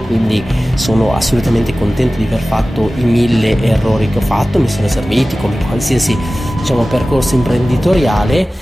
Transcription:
0.00 0.47 B0 loud
0.00 0.49 B1 loud
0.00 0.49 F#2 loud
0.00 0.50 B2 loud
0.00 0.46 B5 loud
0.00 crash medium
0.50 0.72 E1 medium
0.50 0.72 E2 loud
0.50 0.73 B2 loud
0.50 kick loud
0.50 crash medium
0.73 1.17 C2 loud
0.73 1.19 C3 medium
0.73 1.19 G3 loud
0.73 1.19 C4 loud
0.73 kick loud
0.96 crash medium
1.20 2.55 E1 medium
1.20 2.59 E2 loud
1.20 2.60 B2 loud
1.20 2.61 E3 loud
1.43 snare loud
1.43 crash medium
1.89 crash medium
2.36 crash medium
2.59 3.48 D1 loud
2.59 3.51 D2 loud
2.59 3.51 A2 loud
2.59 3.51 D3 loud
2.59 kick loud
2.83 crash medium
3.29 snare loud
3.29 crash medium
3.52 3.74 C2 loud
3.52 3.74 C3 loud
3.52 3.74 G3 loud
3.52 kick loud
3.75 4.88 G1 loud
3.75 4.90 G2 medium
3.75 4.90 D3 loud
3.75 4.91 G3 loud
3.75 kick loud
3.75 crash loud
4.22 kick loud
4.22 crash medium
4.69 4.90 E5 loud
4.69 crash medium
4.91 5.57 C2 loud
4.91 5.60 C3 medium
4.91 5.60 G3 loud
4.91 5.60 C4 loud
4.91 5.14 F#5 loud
4.91 kick loud
5.15 5.36 E5 loud
5.15 snare loud
5.15 crash medium
5.37 5.60 F#5 loud
5.61 6.04 G1 medium
5.61 6.06 G2 medium
5.61 6.06 D3 medium
5.61 6.07 G3 loud
5.61 5.84 E5 loud
5.61 kick loud
5.61 crash medium
5.85 6.07 F#5 loud
6.07 6.29 E1 medium
6.07 6.29 E2 medium
6.07 6.30 B2 loud
6.07 7.90 B5 loud
6.07 high tom medium
6.30 6.97 D1 loud
6.30 6.99 D2 loud
6.30 6.99 A2 loud
6.30 6.99 D3 loud
6.30 high tom medium
6.57 snare medium
6.80 snare medium
7.00 7.44 E1 medium
7.00 7.45 E2 medium
7.00 7.46 B2 loud
7.00 7.46 E3 medium
7.00 mid tom medium
7.26 snare medium
7.46 7.91 G1 loud
7.46 7.92 G2 medium
7.46 7.92 D3 medium
7.46 7.92 G3 loud
7.46 snare loud
7.70 floor tom medium
7.93 8.15 B0 medium
7.93 8.15 B1 loud
7.93 8.15 F#2 loud
7.93 kick loud
7.93 crash loud
7.93 crash medium
8.16 8.39 G1 loud
8.16 8.39 G2 medium
8.16 8.39 D3 loud
8.16 8.39 G3 loud
8.16 kick loud

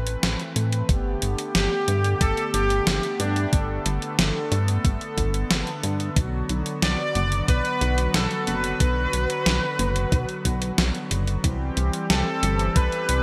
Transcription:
0.00 0.17 A1 loud
0.00 0.85 E3 medium
0.00 0.85 A3 medium
0.00 0.85 C4 medium
0.00 0.86 B4 medium
0.07 closed hi-hat medium
0.23 0.37 A1 medium
0.23 snare loud
0.23 closed hi-hat medium
0.40 closed hi-hat soft
0.56 0.83 A2 medium
0.56 closed hi-hat medium
0.72 closed hi-hat medium
0.89 1.16 G1 loud
0.89 11.40 D3 medium
0.89 6.13 A3 medium
0.89 11.40 B3 medium
0.89 3.50 G4 medium
0.89 kick loud
0.89 closed hi-hat medium
1.22 1.35 G1 medium
1.22 closed hi-hat medium
1.38 closed hi-hat medium
1.55 1.68 G1 medium
1.55 2.23 G4 loud
1.55 snare loud
1.55 closed hi-hat medium
1.88 2.15 G2 loud
1.88 closed hi-hat medium
2.04 closed hi-hat medium
2.21 2.34 G1 medium
2.21 2.55 A4 loud
2.21 kick loud
2.21 closed hi-hat medium
2.37 closed hi-hat soft
2.54 2.81 G1 loud
2.54 3.16 G4 loud
2.54 closed hi-hat medium
2.70 closed hi-hat medium
2.87 3.00 G1 medium
2.87 snare loud
2.87 closed hi-hat medium
3.03 closed hi-hat soft
3.20 3.47 G2 medium
3.20 3.82 D4 medium
3.20 closed hi-hat medium
3.36 closed hi-hat medium
3.53 3.80 G1 loud
3.53 6.14 A4 medium
3.53 kick loud
3.53 closed hi-hat medium
3.86 3.99 G1 medium
3.86 closed hi-hat medium
4.02 closed hi-hat soft
4.19 4.32 G1 medium
4.19 snare loud
4.19 closed hi-hat medium
4.52 4.78 G2 loud
4.52 closed hi-hat medium
4.68 closed hi-hat medium
4.85 4.98 G1 medium
4.85 kick loud
4.85 closed hi-hat medium
5.01 closed hi-hat soft
5.18 5.44 G1 loud
5.18 kick medium
5.18 closed hi-hat medium
5.34 closed hi-hat medium
5.50 5.64 G1 medium
5.50 snare loud
5.50 closed hi-hat medium
5.67 closed hi-hat soft
5.83 6.10 G2 medium
5.83 closed hi-hat medium
6.00 closed hi-hat medium
6.16 6.43 B1 loud
6.16 11.40 F#3 medium
6.16 11.40 F#4 medium
6.16 kick loud
6.16 closed hi-hat medium
6.49 6.63 B1 medium
6.49 closed hi-hat medium
6.66 closed hi-hat soft
6.82 6.96 B1 loud
6.82 7.44 D5 loud
6.82 snare loud
6.82 closed hi-hat medium
7.15 7.42 F#1 loud
7.15 closed hi-hat medium
7.32 closed hi-hat soft
7.48 7.62 B1 medium
7.48 8.10 B4 loud
7.48 kick loud
7.48 closed hi-hat medium
7.65 closed hi-hat soft
7.81 8.08 B1 loud
7.81 closed hi-hat medium
7.98 closed hi-hat soft
8.14 8.28 B1 medium
8.14 8.45 A4 loud
8.14 snare loud
8.14 closed hi-hat medium
8.31 closed hi-hat soft
8.47 8.74 F#1 medium
8.47 11.07 B4 loud
8.47 closed hi-hat medium
8.64 closed hi-hat soft
8.80 9.07 B1 loud
8.80 kick loud
8.80 closed hi-hat medium
9.13 9.27 B1 medium
9.13 closed hi-hat medium
9.30 closed hi-hat soft
9.46 9.60 B1 medium
9.46 snare loud
9.46 closed hi-hat medium
9.79 10.06 F#1 loud
9.79 closed hi-hat medium
9.96 closed hi-hat soft
10.12 10.26 B1 medium
10.12 kick loud
10.12 closed hi-hat medium
10.29 closed hi-hat soft
10.45 10.72 B1 loud
10.45 kick medium
10.45 closed hi-hat medium
10.62 closed hi-hat soft
10.78 10.91 B1 medium
10.78 snare loud
10.78 closed hi-hat medium
10.95 closed hi-hat soft
11.11 11.38 F#1 medium
11.11 closed hi-hat medium
11.27 closed hi-hat soft
11.44 11.71 C2 loud
11.44 13.23 E3 medium
11.44 13.23 G3 medium
11.44 13.23 C4 medium
11.44 13.23 G4 medium
11.44 kick loud
11.44 closed hi-hat medium
11.77 11.90 C2 medium
11.77 closed hi-hat medium
11.93 closed hi-hat soft
12.10 12.23 C2 medium
12.10 12.72 A4 loud
12.10 snare loud
12.10 closed hi-hat medium
12.43 12.70 G1 loud
12.43 closed hi-hat medium
12.59 closed hi-hat medium
12.76 12.89 C2 medium
12.76 13.23 B4 loud
12.76 kick loud
12.76 closed hi-hat medium
12.92 closed hi-hat soft
13.09 13.23 C2 loud
13.09 closed hi-hat medium

